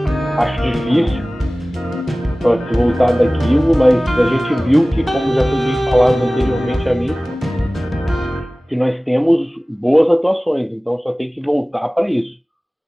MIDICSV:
0, 0, Header, 1, 7, 480
1, 0, Start_track
1, 0, Tempo, 666667
1, 55, Time_signature, 4, 2, 24, 8
1, 7153, End_track
2, 0, Start_track
2, 0, Title_t, "Tenor saxophone"
2, 0, Program_c, 0, 66
2, 41, Note_on_c, 0, 63, 92
2, 404, Note_off_c, 0, 63, 0
2, 408, Note_on_c, 0, 58, 75
2, 868, Note_off_c, 0, 58, 0
2, 2445, Note_on_c, 0, 62, 80
2, 2693, Note_on_c, 0, 63, 90
2, 2704, Note_off_c, 0, 62, 0
2, 2927, Note_off_c, 0, 63, 0
2, 2931, Note_on_c, 0, 65, 100
2, 3387, Note_off_c, 0, 65, 0
2, 3652, Note_on_c, 0, 67, 123
2, 5306, Note_off_c, 0, 67, 0
2, 5819, Note_on_c, 0, 65, 83
2, 6042, Note_off_c, 0, 65, 0
2, 7153, End_track
3, 0, Start_track
3, 0, Title_t, "Clean electric guitar"
3, 0, Program_c, 1, 27
3, 48, Note_on_c, 1, 60, 91
3, 198, Note_off_c, 1, 60, 0
3, 418, Note_on_c, 1, 62, 62
3, 568, Note_off_c, 1, 62, 0
3, 772, Note_on_c, 1, 60, 72
3, 921, Note_off_c, 1, 60, 0
3, 1014, Note_on_c, 1, 63, 76
3, 1163, Note_off_c, 1, 63, 0
3, 1382, Note_on_c, 1, 60, 70
3, 1531, Note_off_c, 1, 60, 0
3, 1730, Note_on_c, 1, 62, 81
3, 1881, Note_off_c, 1, 62, 0
3, 1980, Note_on_c, 1, 60, 102
3, 2128, Note_off_c, 1, 60, 0
3, 2346, Note_on_c, 1, 62, 62
3, 2494, Note_off_c, 1, 62, 0
3, 2697, Note_on_c, 1, 60, 80
3, 2846, Note_off_c, 1, 60, 0
3, 2935, Note_on_c, 1, 63, 79
3, 3084, Note_off_c, 1, 63, 0
3, 3304, Note_on_c, 1, 60, 67
3, 3453, Note_off_c, 1, 60, 0
3, 3659, Note_on_c, 1, 62, 83
3, 3808, Note_off_c, 1, 62, 0
3, 3895, Note_on_c, 1, 60, 94
3, 4045, Note_off_c, 1, 60, 0
3, 4264, Note_on_c, 1, 62, 67
3, 4413, Note_off_c, 1, 62, 0
3, 4620, Note_on_c, 1, 60, 72
3, 4768, Note_off_c, 1, 60, 0
3, 4863, Note_on_c, 1, 63, 90
3, 5010, Note_off_c, 1, 63, 0
3, 5231, Note_on_c, 1, 60, 78
3, 5377, Note_off_c, 1, 60, 0
3, 5584, Note_on_c, 1, 62, 85
3, 5730, Note_off_c, 1, 62, 0
3, 5829, Note_on_c, 1, 65, 88
3, 5970, Note_off_c, 1, 65, 0
3, 7153, End_track
4, 0, Start_track
4, 0, Title_t, "Tonewheel organ"
4, 0, Program_c, 2, 16
4, 54, Note_on_c, 2, 48, 85
4, 55, Note_on_c, 2, 53, 73
4, 56, Note_on_c, 2, 58, 72
4, 58, Note_on_c, 2, 68, 89
4, 59, Note_on_c, 2, 75, 69
4, 324, Note_off_c, 2, 48, 0
4, 324, Note_off_c, 2, 53, 0
4, 325, Note_off_c, 2, 58, 0
4, 326, Note_off_c, 2, 68, 0
4, 326, Note_off_c, 2, 75, 0
4, 421, Note_on_c, 2, 58, 72
4, 423, Note_on_c, 2, 48, 86
4, 423, Note_on_c, 2, 53, 75
4, 426, Note_on_c, 2, 65, 90
4, 428, Note_on_c, 2, 63, 75
4, 1041, Note_off_c, 2, 58, 0
4, 1042, Note_off_c, 2, 48, 0
4, 1042, Note_off_c, 2, 53, 0
4, 1043, Note_off_c, 2, 65, 0
4, 1045, Note_off_c, 2, 63, 0
4, 1259, Note_on_c, 2, 53, 80
4, 1264, Note_on_c, 2, 48, 99
4, 1266, Note_on_c, 2, 58, 83
4, 1268, Note_on_c, 2, 63, 87
4, 1268, Note_on_c, 2, 65, 99
4, 1441, Note_off_c, 2, 53, 0
4, 1443, Note_off_c, 2, 48, 0
4, 1444, Note_off_c, 2, 58, 0
4, 1445, Note_off_c, 2, 63, 0
4, 1445, Note_off_c, 2, 65, 0
4, 1499, Note_on_c, 2, 48, 85
4, 1500, Note_on_c, 2, 53, 81
4, 1509, Note_on_c, 2, 58, 79
4, 1509, Note_on_c, 2, 63, 78
4, 1512, Note_on_c, 2, 67, 93
4, 1681, Note_off_c, 2, 48, 0
4, 1681, Note_off_c, 2, 53, 0
4, 1686, Note_off_c, 2, 58, 0
4, 1686, Note_off_c, 2, 63, 0
4, 1687, Note_off_c, 2, 67, 0
4, 1738, Note_on_c, 2, 48, 84
4, 1738, Note_on_c, 2, 53, 69
4, 1740, Note_on_c, 2, 58, 81
4, 1741, Note_on_c, 2, 63, 78
4, 1744, Note_on_c, 2, 65, 94
4, 1833, Note_off_c, 2, 48, 0
4, 1833, Note_off_c, 2, 53, 0
4, 1834, Note_off_c, 2, 58, 0
4, 1834, Note_off_c, 2, 63, 0
4, 1836, Note_off_c, 2, 65, 0
4, 1870, Note_on_c, 2, 53, 93
4, 1870, Note_on_c, 2, 58, 86
4, 1871, Note_on_c, 2, 48, 97
4, 1873, Note_on_c, 2, 63, 91
4, 1874, Note_on_c, 2, 67, 112
4, 2581, Note_off_c, 2, 48, 0
4, 2581, Note_off_c, 2, 53, 0
4, 2581, Note_off_c, 2, 58, 0
4, 2582, Note_off_c, 2, 63, 0
4, 2583, Note_off_c, 2, 67, 0
4, 2936, Note_on_c, 2, 48, 78
4, 2939, Note_on_c, 2, 53, 70
4, 2939, Note_on_c, 2, 58, 65
4, 2940, Note_on_c, 2, 63, 74
4, 2943, Note_on_c, 2, 67, 92
4, 3302, Note_off_c, 2, 48, 0
4, 3303, Note_off_c, 2, 53, 0
4, 3303, Note_off_c, 2, 58, 0
4, 3303, Note_off_c, 2, 63, 0
4, 3305, Note_off_c, 2, 67, 0
4, 3416, Note_on_c, 2, 48, 77
4, 3418, Note_on_c, 2, 53, 72
4, 3420, Note_on_c, 2, 63, 67
4, 3423, Note_on_c, 2, 68, 91
4, 3424, Note_on_c, 2, 58, 75
4, 3781, Note_off_c, 2, 48, 0
4, 3782, Note_off_c, 2, 53, 0
4, 3784, Note_off_c, 2, 63, 0
4, 3785, Note_off_c, 2, 58, 0
4, 3785, Note_off_c, 2, 68, 0
4, 3900, Note_on_c, 2, 48, 87
4, 3901, Note_on_c, 2, 53, 77
4, 3904, Note_on_c, 2, 58, 74
4, 3904, Note_on_c, 2, 75, 82
4, 3911, Note_on_c, 2, 65, 97
4, 4169, Note_off_c, 2, 48, 0
4, 4170, Note_off_c, 2, 53, 0
4, 4171, Note_off_c, 2, 58, 0
4, 4171, Note_off_c, 2, 75, 0
4, 4175, Note_off_c, 2, 65, 0
4, 4258, Note_on_c, 2, 48, 97
4, 4260, Note_on_c, 2, 53, 94
4, 4262, Note_on_c, 2, 63, 89
4, 4264, Note_on_c, 2, 58, 88
4, 4264, Note_on_c, 2, 67, 112
4, 4880, Note_off_c, 2, 48, 0
4, 4881, Note_off_c, 2, 53, 0
4, 4882, Note_off_c, 2, 63, 0
4, 4883, Note_off_c, 2, 58, 0
4, 4883, Note_off_c, 2, 67, 0
4, 5099, Note_on_c, 2, 48, 95
4, 5100, Note_on_c, 2, 58, 91
4, 5101, Note_on_c, 2, 53, 84
4, 5102, Note_on_c, 2, 67, 103
4, 5105, Note_on_c, 2, 63, 89
4, 5281, Note_off_c, 2, 48, 0
4, 5281, Note_off_c, 2, 58, 0
4, 5282, Note_off_c, 2, 53, 0
4, 5282, Note_off_c, 2, 67, 0
4, 5284, Note_off_c, 2, 63, 0
4, 5336, Note_on_c, 2, 58, 78
4, 5337, Note_on_c, 2, 48, 93
4, 5337, Note_on_c, 2, 70, 105
4, 5338, Note_on_c, 2, 63, 80
4, 5339, Note_on_c, 2, 53, 85
4, 5519, Note_off_c, 2, 58, 0
4, 5520, Note_off_c, 2, 48, 0
4, 5520, Note_off_c, 2, 63, 0
4, 5520, Note_off_c, 2, 70, 0
4, 5521, Note_off_c, 2, 53, 0
4, 5573, Note_on_c, 2, 48, 89
4, 5574, Note_on_c, 2, 53, 72
4, 5575, Note_on_c, 2, 58, 85
4, 5578, Note_on_c, 2, 63, 83
4, 5579, Note_on_c, 2, 67, 95
4, 5671, Note_off_c, 2, 48, 0
4, 5671, Note_off_c, 2, 53, 0
4, 5671, Note_off_c, 2, 58, 0
4, 5673, Note_off_c, 2, 63, 0
4, 5673, Note_off_c, 2, 67, 0
4, 5699, Note_on_c, 2, 58, 88
4, 5703, Note_on_c, 2, 67, 116
4, 5704, Note_on_c, 2, 48, 94
4, 5704, Note_on_c, 2, 63, 97
4, 5705, Note_on_c, 2, 53, 90
4, 5807, Note_off_c, 2, 48, 0
4, 5807, Note_off_c, 2, 53, 0
4, 5808, Note_off_c, 2, 67, 0
4, 5809, Note_off_c, 2, 63, 0
4, 5811, Note_off_c, 2, 58, 0
4, 5815, Note_on_c, 2, 53, 81
4, 5816, Note_on_c, 2, 48, 87
4, 5816, Note_on_c, 2, 67, 98
4, 5818, Note_on_c, 2, 63, 75
4, 5820, Note_on_c, 2, 58, 81
4, 6040, Note_off_c, 2, 48, 0
4, 6040, Note_off_c, 2, 53, 0
4, 6040, Note_off_c, 2, 67, 0
4, 6041, Note_off_c, 2, 63, 0
4, 6042, Note_off_c, 2, 58, 0
4, 7153, End_track
5, 0, Start_track
5, 0, Title_t, "Fingered electric bass"
5, 0, Program_c, 3, 33
5, 0, Note_on_c, 3, 50, 81
5, 277, Note_off_c, 3, 50, 0
5, 296, Note_on_c, 3, 36, 80
5, 417, Note_off_c, 3, 36, 0
5, 533, Note_on_c, 3, 46, 95
5, 763, Note_off_c, 3, 46, 0
5, 772, Note_on_c, 3, 44, 79
5, 895, Note_off_c, 3, 44, 0
5, 1011, Note_on_c, 3, 41, 88
5, 1242, Note_off_c, 3, 41, 0
5, 1247, Note_on_c, 3, 41, 76
5, 1373, Note_off_c, 3, 41, 0
5, 1492, Note_on_c, 3, 53, 91
5, 1616, Note_off_c, 3, 53, 0
5, 1734, Note_on_c, 3, 53, 81
5, 1857, Note_off_c, 3, 53, 0
5, 1975, Note_on_c, 3, 41, 91
5, 2326, Note_off_c, 3, 41, 0
5, 2341, Note_on_c, 3, 39, 89
5, 2572, Note_off_c, 3, 39, 0
5, 2585, Note_on_c, 3, 36, 86
5, 2687, Note_off_c, 3, 36, 0
5, 2823, Note_on_c, 3, 53, 79
5, 3053, Note_off_c, 3, 53, 0
5, 3063, Note_on_c, 3, 46, 102
5, 3173, Note_off_c, 3, 46, 0
5, 3303, Note_on_c, 3, 41, 84
5, 3413, Note_off_c, 3, 41, 0
5, 3540, Note_on_c, 3, 41, 86
5, 3651, Note_off_c, 3, 41, 0
5, 3790, Note_on_c, 3, 50, 86
5, 4123, Note_off_c, 3, 50, 0
5, 4142, Note_on_c, 3, 36, 90
5, 4262, Note_off_c, 3, 36, 0
5, 4376, Note_on_c, 3, 46, 95
5, 4606, Note_off_c, 3, 46, 0
5, 4614, Note_on_c, 3, 44, 77
5, 4737, Note_off_c, 3, 44, 0
5, 4854, Note_on_c, 3, 41, 89
5, 5084, Note_off_c, 3, 41, 0
5, 5100, Note_on_c, 3, 41, 84
5, 5220, Note_off_c, 3, 41, 0
5, 5343, Note_on_c, 3, 43, 94
5, 5557, Note_off_c, 3, 43, 0
5, 5589, Note_on_c, 3, 41, 78
5, 5800, Note_off_c, 3, 41, 0
5, 5819, Note_on_c, 3, 29, 98
5, 6042, Note_off_c, 3, 29, 0
5, 7153, End_track
6, 0, Start_track
6, 0, Title_t, "Muted fingered electric bass strokes"
6, 1619, Note_on_c, 9, 29, 39
6, 1691, Note_off_c, 9, 29, 0
6, 1863, Note_on_c, 9, 29, 31
6, 1935, Note_off_c, 9, 29, 0
6, 2691, Note_on_c, 9, 29, 36
6, 2763, Note_off_c, 9, 29, 0
6, 3659, Note_on_c, 9, 29, 34
6, 3731, Note_off_c, 9, 29, 0
6, 7153, End_track
7, 0, Start_track
7, 0, Title_t, "Drums"
7, 49, Note_on_c, 9, 36, 106
7, 52, Note_on_c, 9, 51, 71
7, 121, Note_off_c, 9, 36, 0
7, 124, Note_off_c, 9, 51, 0
7, 292, Note_on_c, 9, 44, 89
7, 292, Note_on_c, 9, 51, 57
7, 300, Note_on_c, 9, 38, 32
7, 364, Note_off_c, 9, 44, 0
7, 364, Note_off_c, 9, 51, 0
7, 372, Note_off_c, 9, 38, 0
7, 417, Note_on_c, 9, 36, 69
7, 417, Note_on_c, 9, 51, 51
7, 489, Note_off_c, 9, 36, 0
7, 489, Note_off_c, 9, 51, 0
7, 530, Note_on_c, 9, 51, 70
7, 539, Note_on_c, 9, 38, 99
7, 602, Note_off_c, 9, 51, 0
7, 611, Note_off_c, 9, 38, 0
7, 671, Note_on_c, 9, 38, 28
7, 743, Note_off_c, 9, 38, 0
7, 770, Note_on_c, 9, 36, 85
7, 775, Note_on_c, 9, 44, 86
7, 775, Note_on_c, 9, 51, 59
7, 842, Note_off_c, 9, 36, 0
7, 847, Note_off_c, 9, 44, 0
7, 847, Note_off_c, 9, 51, 0
7, 1010, Note_on_c, 9, 36, 75
7, 1013, Note_on_c, 9, 51, 76
7, 1082, Note_off_c, 9, 36, 0
7, 1085, Note_off_c, 9, 51, 0
7, 1146, Note_on_c, 9, 38, 31
7, 1218, Note_off_c, 9, 38, 0
7, 1252, Note_on_c, 9, 44, 77
7, 1252, Note_on_c, 9, 51, 55
7, 1324, Note_off_c, 9, 44, 0
7, 1324, Note_off_c, 9, 51, 0
7, 1384, Note_on_c, 9, 51, 56
7, 1456, Note_off_c, 9, 51, 0
7, 1493, Note_on_c, 9, 51, 78
7, 1502, Note_on_c, 9, 38, 113
7, 1565, Note_off_c, 9, 51, 0
7, 1574, Note_off_c, 9, 38, 0
7, 1619, Note_on_c, 9, 36, 87
7, 1691, Note_off_c, 9, 36, 0
7, 1733, Note_on_c, 9, 44, 73
7, 1733, Note_on_c, 9, 51, 51
7, 1805, Note_off_c, 9, 44, 0
7, 1805, Note_off_c, 9, 51, 0
7, 1972, Note_on_c, 9, 51, 84
7, 1973, Note_on_c, 9, 36, 106
7, 2044, Note_off_c, 9, 51, 0
7, 2045, Note_off_c, 9, 36, 0
7, 2111, Note_on_c, 9, 38, 31
7, 2183, Note_off_c, 9, 38, 0
7, 2216, Note_on_c, 9, 44, 88
7, 2216, Note_on_c, 9, 51, 71
7, 2224, Note_on_c, 9, 38, 29
7, 2288, Note_off_c, 9, 44, 0
7, 2288, Note_off_c, 9, 51, 0
7, 2296, Note_off_c, 9, 38, 0
7, 2450, Note_on_c, 9, 51, 84
7, 2458, Note_on_c, 9, 38, 109
7, 2522, Note_off_c, 9, 51, 0
7, 2530, Note_off_c, 9, 38, 0
7, 2586, Note_on_c, 9, 38, 30
7, 2658, Note_off_c, 9, 38, 0
7, 2686, Note_on_c, 9, 44, 83
7, 2686, Note_on_c, 9, 51, 71
7, 2691, Note_on_c, 9, 36, 83
7, 2758, Note_off_c, 9, 44, 0
7, 2758, Note_off_c, 9, 51, 0
7, 2763, Note_off_c, 9, 36, 0
7, 2812, Note_on_c, 9, 51, 69
7, 2884, Note_off_c, 9, 51, 0
7, 2921, Note_on_c, 9, 51, 83
7, 2930, Note_on_c, 9, 36, 87
7, 2993, Note_off_c, 9, 51, 0
7, 3002, Note_off_c, 9, 36, 0
7, 3065, Note_on_c, 9, 38, 32
7, 3137, Note_off_c, 9, 38, 0
7, 3163, Note_on_c, 9, 44, 88
7, 3163, Note_on_c, 9, 51, 66
7, 3235, Note_off_c, 9, 44, 0
7, 3235, Note_off_c, 9, 51, 0
7, 3295, Note_on_c, 9, 51, 62
7, 3367, Note_off_c, 9, 51, 0
7, 3410, Note_on_c, 9, 51, 85
7, 3419, Note_on_c, 9, 38, 107
7, 3482, Note_off_c, 9, 51, 0
7, 3491, Note_off_c, 9, 38, 0
7, 3540, Note_on_c, 9, 36, 87
7, 3612, Note_off_c, 9, 36, 0
7, 3648, Note_on_c, 9, 44, 83
7, 3648, Note_on_c, 9, 51, 59
7, 3720, Note_off_c, 9, 44, 0
7, 3720, Note_off_c, 9, 51, 0
7, 3888, Note_on_c, 9, 51, 74
7, 3893, Note_on_c, 9, 36, 100
7, 3960, Note_off_c, 9, 51, 0
7, 3965, Note_off_c, 9, 36, 0
7, 4029, Note_on_c, 9, 38, 34
7, 4101, Note_off_c, 9, 38, 0
7, 4132, Note_on_c, 9, 44, 92
7, 4132, Note_on_c, 9, 51, 60
7, 4141, Note_on_c, 9, 38, 34
7, 4204, Note_off_c, 9, 44, 0
7, 4204, Note_off_c, 9, 51, 0
7, 4213, Note_off_c, 9, 38, 0
7, 4256, Note_on_c, 9, 51, 55
7, 4259, Note_on_c, 9, 36, 72
7, 4328, Note_off_c, 9, 51, 0
7, 4331, Note_off_c, 9, 36, 0
7, 4369, Note_on_c, 9, 51, 77
7, 4377, Note_on_c, 9, 38, 104
7, 4441, Note_off_c, 9, 51, 0
7, 4449, Note_off_c, 9, 38, 0
7, 4610, Note_on_c, 9, 44, 89
7, 4610, Note_on_c, 9, 51, 59
7, 4613, Note_on_c, 9, 36, 91
7, 4682, Note_off_c, 9, 44, 0
7, 4682, Note_off_c, 9, 51, 0
7, 4685, Note_off_c, 9, 36, 0
7, 4853, Note_on_c, 9, 51, 71
7, 4854, Note_on_c, 9, 36, 83
7, 4925, Note_off_c, 9, 51, 0
7, 4926, Note_off_c, 9, 36, 0
7, 5094, Note_on_c, 9, 44, 78
7, 5094, Note_on_c, 9, 51, 55
7, 5166, Note_off_c, 9, 44, 0
7, 5166, Note_off_c, 9, 51, 0
7, 5222, Note_on_c, 9, 51, 60
7, 5294, Note_off_c, 9, 51, 0
7, 5336, Note_on_c, 9, 51, 76
7, 5345, Note_on_c, 9, 38, 104
7, 5408, Note_off_c, 9, 51, 0
7, 5417, Note_off_c, 9, 38, 0
7, 5463, Note_on_c, 9, 36, 87
7, 5535, Note_off_c, 9, 36, 0
7, 5575, Note_on_c, 9, 44, 82
7, 5584, Note_on_c, 9, 38, 58
7, 5647, Note_off_c, 9, 44, 0
7, 5656, Note_off_c, 9, 38, 0
7, 5704, Note_on_c, 9, 43, 83
7, 5776, Note_off_c, 9, 43, 0
7, 5815, Note_on_c, 9, 49, 78
7, 5816, Note_on_c, 9, 36, 94
7, 5887, Note_off_c, 9, 49, 0
7, 5888, Note_off_c, 9, 36, 0
7, 7153, End_track
0, 0, End_of_file